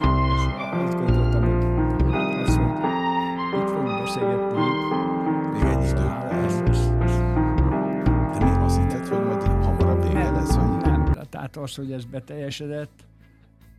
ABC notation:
X:1
M:4/4
L:1/16
Q:"Swing 16ths" 1/4=86
K:Cm
V:1 name="Violin section"
c'3 d' z2 f' z4 z e'2 z2 | b3 c' z2 e' z3 c'2 z4 | z16 | z16 |]
V:2 name="Upright piano" clef=bass
C,,4 F,4 F,2 E,2 C,,2 E,2 | F,,4 G,4 G,2 E,2 F,,2 E,2 | C,,4 F,4 F,2 E,2 C,,2 E,2 | F,,4 G,4 G,2 E,2 F,,2 E,2 |]
V:3 name="Fretless electric bass" clef=bass
C,,3 z3 B,,,4- B,,, C,, z2 B,,, z | z16 | C,,3 z3 B,,,4- B,,, C,, z2 B,,, z | F,,,3 z3 F,,,2 F,,2 C,,2 B,,, z D,, _D,, |]